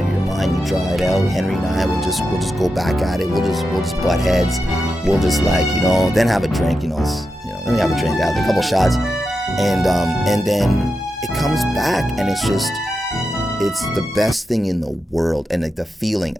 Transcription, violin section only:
0, 0, Header, 1, 2, 480
1, 0, Start_track
1, 0, Tempo, 454890
1, 1591, Time_signature, 4, 2, 24, 8
1, 13113, Tempo, 463679
1, 15089, End_track
2, 0, Start_track
2, 0, Title_t, "Violin section"
2, 0, Program_c, 0, 48
2, 0, Note_on_c, 0, 72, 71
2, 154, Note_off_c, 0, 72, 0
2, 164, Note_on_c, 0, 74, 88
2, 633, Note_on_c, 0, 76, 87
2, 640, Note_off_c, 0, 74, 0
2, 968, Note_off_c, 0, 76, 0
2, 1015, Note_on_c, 0, 78, 88
2, 1355, Note_on_c, 0, 79, 74
2, 1363, Note_off_c, 0, 78, 0
2, 1593, Note_off_c, 0, 79, 0
2, 1598, Note_on_c, 0, 81, 99
2, 2979, Note_off_c, 0, 81, 0
2, 3249, Note_on_c, 0, 74, 79
2, 3475, Note_off_c, 0, 74, 0
2, 3478, Note_on_c, 0, 71, 97
2, 3725, Note_on_c, 0, 72, 85
2, 3726, Note_off_c, 0, 71, 0
2, 3968, Note_on_c, 0, 74, 105
2, 3969, Note_off_c, 0, 72, 0
2, 4434, Note_on_c, 0, 76, 102
2, 4449, Note_off_c, 0, 74, 0
2, 4683, Note_off_c, 0, 76, 0
2, 4688, Note_on_c, 0, 78, 104
2, 4920, Note_off_c, 0, 78, 0
2, 4932, Note_on_c, 0, 78, 104
2, 5156, Note_off_c, 0, 78, 0
2, 5170, Note_on_c, 0, 76, 90
2, 5413, Note_off_c, 0, 76, 0
2, 5413, Note_on_c, 0, 78, 127
2, 6874, Note_off_c, 0, 78, 0
2, 7358, Note_on_c, 0, 81, 105
2, 9243, Note_off_c, 0, 81, 0
2, 9287, Note_on_c, 0, 83, 106
2, 10221, Note_on_c, 0, 81, 108
2, 10236, Note_off_c, 0, 83, 0
2, 11184, Note_off_c, 0, 81, 0
2, 11198, Note_on_c, 0, 80, 111
2, 13109, Note_on_c, 0, 83, 118
2, 13113, Note_off_c, 0, 80, 0
2, 14505, Note_off_c, 0, 83, 0
2, 14544, Note_on_c, 0, 85, 93
2, 14995, Note_off_c, 0, 85, 0
2, 15020, Note_on_c, 0, 86, 127
2, 15089, Note_off_c, 0, 86, 0
2, 15089, End_track
0, 0, End_of_file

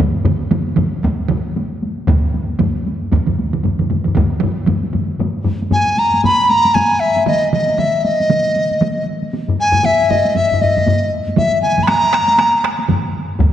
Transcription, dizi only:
0, 0, Header, 1, 2, 480
1, 0, Start_track
1, 0, Tempo, 519931
1, 958, Time_signature, 4, 2, 24, 8
1, 6232, Tempo, 511509
1, 12592, End_track
2, 0, Start_track
2, 0, Title_t, "Dizi"
2, 0, Program_c, 0, 73
2, 5288, Note_on_c, 0, 80, 81
2, 5528, Note_on_c, 0, 82, 84
2, 5542, Note_off_c, 0, 80, 0
2, 5760, Note_off_c, 0, 82, 0
2, 5765, Note_on_c, 0, 83, 92
2, 5997, Note_on_c, 0, 82, 87
2, 6010, Note_off_c, 0, 83, 0
2, 6226, Note_on_c, 0, 80, 79
2, 6240, Note_off_c, 0, 82, 0
2, 6464, Note_on_c, 0, 76, 81
2, 6478, Note_off_c, 0, 80, 0
2, 6712, Note_off_c, 0, 76, 0
2, 6721, Note_on_c, 0, 75, 78
2, 6944, Note_off_c, 0, 75, 0
2, 6962, Note_on_c, 0, 75, 72
2, 7202, Note_on_c, 0, 76, 75
2, 7216, Note_off_c, 0, 75, 0
2, 7407, Note_off_c, 0, 76, 0
2, 7407, Note_on_c, 0, 76, 49
2, 7432, Note_on_c, 0, 75, 74
2, 7446, Note_off_c, 0, 76, 0
2, 8401, Note_off_c, 0, 75, 0
2, 8909, Note_on_c, 0, 80, 91
2, 9141, Note_on_c, 0, 76, 86
2, 9155, Note_off_c, 0, 80, 0
2, 9378, Note_on_c, 0, 75, 77
2, 9392, Note_off_c, 0, 76, 0
2, 9622, Note_on_c, 0, 76, 82
2, 9636, Note_off_c, 0, 75, 0
2, 9858, Note_on_c, 0, 75, 74
2, 9872, Note_off_c, 0, 76, 0
2, 10331, Note_off_c, 0, 75, 0
2, 10574, Note_on_c, 0, 76, 81
2, 10792, Note_off_c, 0, 76, 0
2, 10802, Note_on_c, 0, 80, 82
2, 10999, Note_on_c, 0, 83, 61
2, 11013, Note_off_c, 0, 80, 0
2, 11032, Note_on_c, 0, 82, 90
2, 11046, Note_off_c, 0, 83, 0
2, 11754, Note_off_c, 0, 82, 0
2, 12592, End_track
0, 0, End_of_file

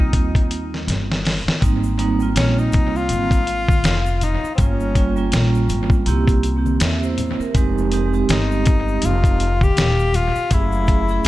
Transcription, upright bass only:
0, 0, Header, 1, 3, 480
1, 0, Start_track
1, 0, Key_signature, -4, "major"
1, 0, Tempo, 740741
1, 1053, Time_signature, 4, 2, 24, 8
1, 7309, End_track
2, 0, Start_track
2, 0, Title_t, "Upright bass"
2, 0, Program_c, 0, 32
2, 0, Note_on_c, 0, 36, 82
2, 78, Note_off_c, 0, 36, 0
2, 84, Note_on_c, 0, 39, 87
2, 544, Note_off_c, 0, 39, 0
2, 567, Note_on_c, 0, 31, 88
2, 931, Note_off_c, 0, 31, 0
2, 1050, Note_on_c, 0, 32, 96
2, 1507, Note_off_c, 0, 32, 0
2, 1525, Note_on_c, 0, 34, 83
2, 1757, Note_off_c, 0, 34, 0
2, 1776, Note_on_c, 0, 36, 83
2, 1999, Note_off_c, 0, 36, 0
2, 2003, Note_on_c, 0, 32, 88
2, 2464, Note_off_c, 0, 32, 0
2, 2485, Note_on_c, 0, 29, 86
2, 2850, Note_off_c, 0, 29, 0
2, 2971, Note_on_c, 0, 31, 104
2, 3428, Note_off_c, 0, 31, 0
2, 3450, Note_on_c, 0, 34, 89
2, 3679, Note_off_c, 0, 34, 0
2, 3689, Note_on_c, 0, 32, 90
2, 3919, Note_off_c, 0, 32, 0
2, 3929, Note_on_c, 0, 36, 93
2, 4387, Note_off_c, 0, 36, 0
2, 4410, Note_on_c, 0, 40, 82
2, 4773, Note_off_c, 0, 40, 0
2, 4890, Note_on_c, 0, 29, 104
2, 5347, Note_off_c, 0, 29, 0
2, 5372, Note_on_c, 0, 31, 87
2, 5828, Note_off_c, 0, 31, 0
2, 5852, Note_on_c, 0, 29, 92
2, 6308, Note_off_c, 0, 29, 0
2, 6329, Note_on_c, 0, 27, 88
2, 6692, Note_off_c, 0, 27, 0
2, 6810, Note_on_c, 0, 30, 108
2, 7267, Note_off_c, 0, 30, 0
2, 7288, Note_on_c, 0, 32, 85
2, 7309, Note_off_c, 0, 32, 0
2, 7309, End_track
3, 0, Start_track
3, 0, Title_t, "Muted upright bass strokes"
3, 949, Note_on_c, 9, 29, 44
3, 1014, Note_off_c, 9, 29, 0
3, 2867, Note_on_c, 9, 29, 43
3, 2932, Note_off_c, 9, 29, 0
3, 4792, Note_on_c, 9, 29, 47
3, 4857, Note_off_c, 9, 29, 0
3, 6711, Note_on_c, 9, 29, 44
3, 6776, Note_off_c, 9, 29, 0
3, 7309, End_track
0, 0, End_of_file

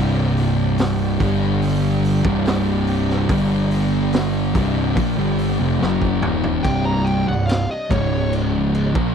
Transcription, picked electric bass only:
0, 0, Header, 1, 2, 480
1, 0, Start_track
1, 0, Key_signature, -3, "minor"
1, 0, Tempo, 836820
1, 1889, Time_signature, 4, 2, 24, 8
1, 5247, End_track
2, 0, Start_track
2, 0, Title_t, "Picked electric bass"
2, 0, Program_c, 0, 34
2, 0, Note_on_c, 0, 24, 96
2, 666, Note_off_c, 0, 24, 0
2, 690, Note_on_c, 0, 31, 92
2, 1266, Note_off_c, 0, 31, 0
2, 1289, Note_on_c, 0, 24, 99
2, 1866, Note_off_c, 0, 24, 0
2, 1890, Note_on_c, 0, 31, 95
2, 2586, Note_off_c, 0, 31, 0
2, 2612, Note_on_c, 0, 24, 101
2, 2834, Note_off_c, 0, 24, 0
2, 2851, Note_on_c, 0, 34, 100
2, 2961, Note_off_c, 0, 34, 0
2, 2972, Note_on_c, 0, 31, 84
2, 3194, Note_off_c, 0, 31, 0
2, 3211, Note_on_c, 0, 29, 96
2, 3322, Note_off_c, 0, 29, 0
2, 3335, Note_on_c, 0, 30, 96
2, 3556, Note_off_c, 0, 30, 0
2, 3571, Note_on_c, 0, 27, 93
2, 3794, Note_off_c, 0, 27, 0
2, 3814, Note_on_c, 0, 24, 94
2, 4150, Note_off_c, 0, 24, 0
2, 4176, Note_on_c, 0, 24, 87
2, 4397, Note_off_c, 0, 24, 0
2, 4536, Note_on_c, 0, 25, 97
2, 5112, Note_off_c, 0, 25, 0
2, 5136, Note_on_c, 0, 34, 90
2, 5247, Note_off_c, 0, 34, 0
2, 5247, End_track
0, 0, End_of_file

